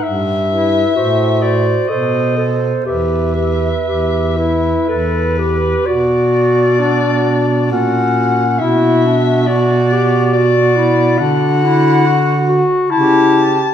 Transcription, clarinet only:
\new Staff \with { instrumentName = "Clarinet" } { \time 3/4 \key e \minor \tempo 4 = 66 r8 e'8 fis'8 fis'8 a'8 a'8 | g'8 g'8 g'8 e'8 a'8 g'8 | \key b \minor fis'4 d'4 cis'4 | e'8 d'8 fis'8 g'8 fis'8 e'8 |
d'8 e'8 fis'8 fis'8 e'8 r8 | }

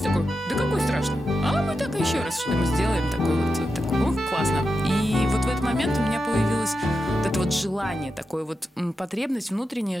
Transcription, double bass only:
\new Staff \with { instrumentName = "Double bass" } { \clef bass \time 4/4 \key g \major \tempo 4 = 124 g,,8 r8 d,4. g,,4 d,8 | e,8 r8 b,,4. e,4 bes,,8 | c,8 r8 g,,4. c,4 c,8 | d,8 r8 a,,8 r8 d,8 a,,8 d,8 r8 |
g,,8 r2. r8 | }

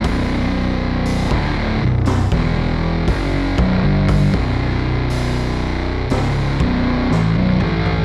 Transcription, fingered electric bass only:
\new Staff \with { instrumentName = "Fingered electric bass" } { \clef bass \time 4/4 \key b \minor \tempo 4 = 60 b,,,4~ b,,,16 d,,8 b,,,8 e,,8. fis,,8 b,,,16 g,,16~ | g,,16 b,,,4.~ b,,,16 cis,,8 b,,,8 a,,16 b,,,16 a,,8 | }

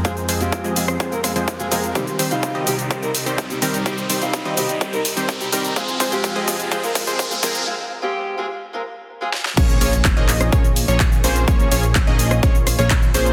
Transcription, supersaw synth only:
\new Staff \with { instrumentName = "Supersaw synth" } { \time 4/4 \key f \minor \tempo 4 = 126 <f aes c' aes' c''>8 <f aes c' aes' c''>16 r8 <f aes c' aes' ees''>8. <f aes c' aes' c''>16 r8 <f aes c' aes' c''>16 r8 <f aes c' aes' bes'>8 | <ees g c' g' c''>8 <ees g c' g' c''>16 r8 <ees g c' g' ees''>8. <ees g c' g' c''>16 r8 <ees g c' g' c''>16 r8 <ees g c' g' bes'>8 | <ees g c' g' c''>8 <ees g c' g' c''>16 r8 <ees g c' g' ees''>8. <ees g c' g' c''>16 r8 <ees g c' g' c''>16 r8 <ees g c' g' bes'>8 | <aes c' aes' c''>8 <f aes c' aes' c''>16 r8 <f aes c' aes' ees''>8. <f aes c' aes' c''>16 r8 <f aes c' aes' c''>16 r8 <f aes c' aes' bes'>8 |
r1 | <f bes des' aes' des''>8 <f bes des' aes' des''>16 r8 <f bes des' aes' ees''>8. <f bes des' aes' des''>16 r8 <f bes des' aes' des''>16 r8 <f bes des' aes' c''>8 | <f bes des' aes' des''>8 <f bes des' aes' des''>16 r8 <f bes des' aes' ees''>8. <f bes des' aes' des''>16 r8 <f bes des' aes' des''>16 r8 <f bes des' aes' c''>8 | }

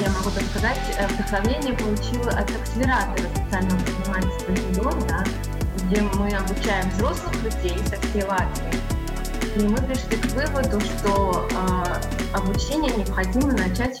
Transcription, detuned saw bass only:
\new Staff \with { instrumentName = "Detuned saw bass" } { \clef bass \time 4/4 \key e \dorian \tempo 4 = 173 e,,2~ e,,8 e,,4.~ | e,,8 r16 e,,8 a,,2~ a,,8. | g,,2~ g,,8 g,,4.~ | g,,8 r16 g,,8 b,,4~ b,,16 g,,4. |
fis,,2~ fis,,8 fis,,4.~ | fis,,8 r16 fis,,8 b,,2~ b,,16 r8 | d,,2~ d,,8 d,,4.~ | d,,8 r16 d,,8 fis,,4~ fis,,16 d,,4. |
e,,2~ e,,8 e,,4.~ | e,,8 r16 e,,8 a,,2~ a,,8. | }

